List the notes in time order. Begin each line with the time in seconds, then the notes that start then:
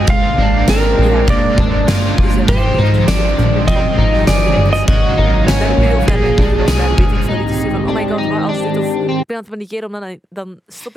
Already playing: G#3 D#5
0.07 G#1 G#3 A#3 C4 D4 F4 F5, kick, ride
0.36 G#1 D4 A#4
0.40 C4
0.68 G#1 C4 A#4, snare, ride, tambourine
0.98 A#1
1.25 G#3 A#3 C4 D4, kick, ride
1.30 A#4 D5
1.57 G#1 D4, kick
1.86 G1 G#3 C4 D4 F4, snare, ride, tambourine
1.91 A#4
2.18 G1, kick
2.47 G#1 G#2 D#3 F3 C4 F4 G4 C5, kick, ride
2.76 G#1 C4 D#4 F4 G4
2.80 F3
3.08 G#1 D4 D5, snare, ride, tambourine
3.38 A#1
3.66 F3 C4 F4 D#5, kick, ride
3.70 G4
3.98 G#1 D#4
4.25 G1 F3 C4 F4 G#4 D5, snare, ride, tambourine
4.30 G4
4.57 G1
4.73 D#5
4.85 G#1 G#2 C#3 F#3 A#3 F#4 D#5, kick, ride
4.89 C#4 F4 A#4 F5
5.17 G#1 D#4
5.47 G#1 C#4 C#5, snare, ride, tambourine
5.77 A#1
6.07 A#1 F3 G#3 A#3 D4 G#4, kick, ride
6.11 G#4
6.38 A#1 D4, kick
6.66 C2 F3 A#3 D4 G#4, snare, ride, tambourine
6.71 G#4
6.98 G1, kick
7.27 G#2 D#3 C4 D#4 G4
7.88 D4
8.18 D#4
8.49 D4
9.09 C4